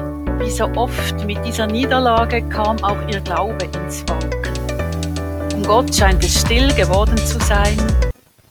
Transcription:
Already playing: D2 D4 D5 C#6
0.27 B1 B2 D4 F#4 A4 B4 C#5, closed hi-hat
0.40 B4, closed hi-hat
0.64 B2 D4 F#4 A4 B4 C#5
0.74 closed hi-hat
0.88 closed hi-hat
0.98 E2 E3 D4 E4 G4 B4 D5
1.22 closed hi-hat
1.35 E3 D4 E4 G4 B4 D5, closed hi-hat
1.59 E3 D4 E4 G4 B4 D5
1.69 closed hi-hat
1.83 E3 D4 E4 G4 A4 B4 D5, closed hi-hat
2.17 D2 D3 D4 F#4 A4 C#5 D5, closed hi-hat
2.31 closed hi-hat
2.54 D3 D4 F#4 A4 C#5 D5
2.65 closed hi-hat
2.73 C#6
2.78 closed hi-hat
2.89 D3 D4 F#4 A4 C#5 D5
3.12 closed hi-hat
3.26 D3 D4 F#4 A4 C#5 D5, closed hi-hat
3.36 D5
3.50 D3 D4 F#4 A4 C#5 D5
3.60 closed hi-hat
3.73 D3 D4 F#4 A4 C#5 D5, closed hi-hat
4.08 B1 B2 D4 F#4 A4 B4 C#5, closed hi-hat
4.21 closed hi-hat
4.32 B4
4.45 B2 D4 F#4 A4 B4 C#5, closed hi-hat
4.55 closed hi-hat
4.69 D5, closed hi-hat
4.79 E2 E3 D4 E4 G4 B4 D5
4.92 closed hi-hat
5.03 closed hi-hat, swell
5.16 E3 D4 E4 G4 B4 D5, closed hi-hat
5.40 E3 D4 E4 G4 B4 D5
5.50 closed hi-hat
5.64 E3 D4 E4 G4 B4 D5, closed hi-hat
5.88 closed hi-hat
5.98 D2 D3 D4 F#4 A4 C#5 D5, kick, closed hi-hat, impact, shaker
6.12 closed hi-hat
6.22 open hi-hat, shaker
6.35 D2 D3 D4 F#4 A4 C#5 D5, closed hi-hat, shaker
6.46 kick, clap, closed hi-hat, shaker
6.59 cross-stick, closed hi-hat
6.70 D2 D3 D4 F#4 A4 C#5 D5, clap, open hi-hat, shaker
6.83 closed hi-hat, shaker
6.93 kick, closed hi-hat, shaker
7.07 D2 D3 D4 F#4 A4 C#5 D5, closed hi-hat
7.17 D5, open hi-hat, shaker
7.31 cross-stick, closed hi-hat, shaker
7.41 D2 D3 D4 F#4 A4 C#5 D5, kick, clap, closed hi-hat, shaker
7.55 D2 D3 D4 F#4 A4 C#5 D5, closed hi-hat
7.65 open hi-hat, shaker
7.78 B1 B2 D4 F#4 A4 C#5 D5, closed hi-hat, shaker
7.89 B1 B2 D4 F#4 A4 B4 C#5, kick, closed hi-hat, shaker
8.02 B4, closed hi-hat

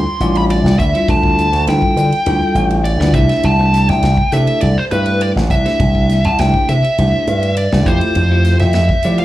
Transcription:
Already playing: C6
0.20 A1 G3 D4 E4 F4 D5, hi-hat pedal, ride
0.35 B5, ride
0.50 D5, ride
0.64 C2, snare
0.79 D2 E5, kick, hi-hat pedal, ride
0.95 G3 D4 E4 F4 C5, ride
1.08 D2 A5, kick, ride
1.23 kick
1.39 hi-hat pedal, ride
1.52 D2, snare, ride
1.67 D2 G3 D4 E4 F4 A4 G5, snare, ride
1.82 kick
1.96 D3, hi-hat pedal, ride
2.12 ride
2.26 D2 G3 D4 E4 F4 A4, ride
2.55 A1, hi-hat pedal, ride
2.71 ride
2.84 D5, ride
3.00 D2 G3 D4 E4 F4 B4, snare
3.14 C2 A3 D4 E4 G4 C5 E5, kick, hi-hat pedal, ride
3.29 snare, ride
3.43 C2 A5, ride
3.59 A3 D4 E4 G4 C5
3.74 snare, hi-hat pedal, ride
3.89 C2 G5, snare, ride
4.03 C2, snare, ride
4.17 kick
4.32 C3 A3 D4 E4 G4 A4 E5, hi-hat pedal, ride
4.47 ride
4.61 C2 D5, ride
4.78 C5
4.91 G2 A3 D4 E4 G4 B4 C5, hi-hat pedal, ride
5.06 ride
5.21 D5, ride
5.36 A1, snare
5.50 C2 E5, kick, hi-hat pedal, ride
5.65 A3 D4 E4 G4 C5, snare, ride
5.80 C2, kick, ride
5.95 kick
6.09 snare, hi-hat pedal, ride
6.25 C2 A5, ride
6.39 C2 A3 D4 E4 G4 C5 G5, snare, ride
6.54 kick
6.69 C3 E5, hi-hat pedal, ride
6.84 ride
6.98 C2 A3 D4 E4 G4 C5, ride
7.27 G2, hi-hat pedal, ride
7.43 ride
7.57 D5, ride
7.72 C2 A3 D4 E4 G4 C5, snare
7.86 F2 A3 E4 F4 G4 C5, kick, hi-hat pedal, ride
8.01 ride
8.15 F2, ride
8.31 A3 E4 F4 G4 C5
8.45 snare, hi-hat pedal, ride
8.59 F2 E5, snare, ride
8.73 F2, snare, ride
8.89 kick
9.03 F3 A3 E4 F4 G4 D5, hi-hat pedal, ride
9.18 F5, ride

